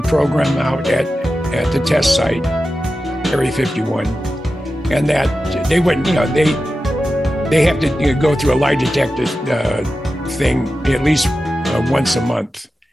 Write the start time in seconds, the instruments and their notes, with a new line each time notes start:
0.04 picked electric bass E2, analog synth pad B3 E4 F#4 B4, tine electric piano F#4, analog synth lead E5, kick, closed hi-hat, shaker
0.24 picked electric bass E2, tine electric piano E4, closed hi-hat
0.44 tine electric piano E4, snare, closed hi-hat
0.64 closed hi-hat
0.84 tine electric piano F#4, analog synth lead C#5, snare, closed hi-hat
1.04 closed hi-hat, shaker
1.24 picked electric bass E2, tine electric piano G#4, analog synth lead B4, kick, closed hi-hat, shaker
1.44 picked electric bass E2, tine electric piano F#4, kick, closed hi-hat, shaker
1.64 picked electric bass E2, analog synth lead B4, kick, snare, closed hi-hat
1.84 tine electric piano E4, analog synth lead D5, closed hi-hat
2.04 picked electric bass E2, tine electric piano E4, analog synth lead C#5, kick, closed hi-hat, shaker
2.24 picked electric bass E2, analog synth lead B4, kick, closed hi-hat
2.44 picked electric bass E2, analog synth lead E5, kick, closed hi-hat
2.64 tine electric piano F#4, analog synth lead F#5, closed hi-hat, shaker
2.84 picked electric bass B1, analog synth pad C#4 D4 F#4 B4, tine electric piano F#4, kick, closed hi-hat, shaker
3.04 tine electric piano E4, snare, closed hi-hat
3.24 tine electric piano E4, snare, closed hi-hat
3.44 closed hi-hat
3.64 tine electric piano F#4, snare, closed hi-hat
3.84 closed hi-hat, shaker
4.04 picked electric bass B1, tine electric piano G#4, kick, closed hi-hat, shaker
4.24 picked electric bass B1, tine electric piano F#4, kick, closed hi-hat, shaker
4.45 picked electric bass B1, kick, closed hi-hat
4.65 tine electric piano E4, closed hi-hat
4.84 picked electric bass B1, tine electric piano E4, kick, closed hi-hat, shaker
5.05 closed hi-hat
5.25 picked electric bass B1, analog synth lead E5, kick, closed hi-hat
5.45 picked electric bass F#2, tine electric piano F#4, kick, snare, closed hi-hat, shaker
5.64 picked electric bass F#1, analog synth pad C#3 A3 F#4 G#4, tine electric piano F#4, analog synth lead F#5, kick, closed hi-hat, shaker
5.84 picked electric bass F#1, tine electric piano E4, closed hi-hat
6.05 tine electric piano E4, snare, closed hi-hat
6.25 snare, closed hi-hat
6.45 tine electric piano F#4, analog synth lead D5, snare, closed hi-hat
6.64 closed hi-hat, shaker
6.84 picked electric bass F#1, tine electric piano G#4, analog synth lead C#5, kick, closed hi-hat, shaker
6.91 analog synth lead B4
6.98 analog synth lead C#5
7.04 picked electric bass F#1, tine electric piano F#4, kick, closed hi-hat, shaker
7.25 picked electric bass F#1, analog synth lead C#5, kick, closed hi-hat
7.44 tine electric piano E4, analog synth lead E5, closed hi-hat
7.64 picked electric bass F#1, tine electric piano E4, analog synth lead D5, kick, closed hi-hat, shaker
7.84 picked electric bass F#1, analog synth lead C#5, kick, snare, closed hi-hat
8.04 picked electric bass F#1, analog synth lead F#5, kick, closed hi-hat
8.24 tine electric piano F#4, analog synth lead A5, closed hi-hat
8.44 picked electric bass B1, analog synth pad C#4 D4 F#4 B4, tine electric piano F#4, kick, closed hi-hat, shaker
8.65 tine electric piano E4, closed hi-hat, shaker
8.85 tine electric piano E4, snare, closed hi-hat
9.05 closed hi-hat, shaker
9.25 tine electric piano F#4, snare, closed hi-hat
9.45 closed hi-hat
9.65 picked electric bass B1, tine electric piano G#4, kick, closed hi-hat
9.84 picked electric bass B1, tine electric piano F#4, kick, closed hi-hat, shaker
10.05 picked electric bass B1, kick, closed hi-hat, shaker
10.25 tine electric piano E4, closed hi-hat
10.45 picked electric bass B1, tine electric piano E4, kick, closed hi-hat
10.65 closed hi-hat
10.84 picked electric bass F#1, analog synth lead F#5, kick, closed hi-hat
11.05 picked electric bass E1, tine electric piano F#4, kick, closed hi-hat, shaker
11.24 picked electric bass E2, analog synth pad B3 E4 F#4 B4, tine electric piano F#4, analog synth lead G#5, kick, closed hi-hat, shaker
11.45 picked electric bass E2, tine electric piano E4, closed hi-hat
11.65 tine electric piano E4, snare, closed hi-hat
11.85 snare, closed hi-hat
12.05 tine electric piano F#4, analog synth lead F#5, snare, closed hi-hat
12.25 closed hi-hat, shaker